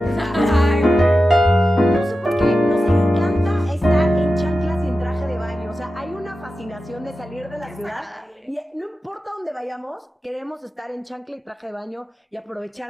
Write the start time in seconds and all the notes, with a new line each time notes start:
Already playing: G#3 A#3 D4 F4 A#4
0.04 G#1
0.35 G#3 A#3 D4 G#4
0.51 D#2
0.83 G#3 B3 D#4 F4
0.98 F2 G#4 B4 D#5
1.31 G#4 B4 F5
1.45 F#2
1.77 G#3 B3 D#4 F4
1.92 G#2 C#5
2.26 F4 G#4 D5
2.40 A#2 G#3 A#3 D4 F4
2.71 muted upright bass stroke
2.88 F#2 G#3 A#3 D4 F4
3.35 F2
3.81 D#2 C#3 F#3 F4 D#5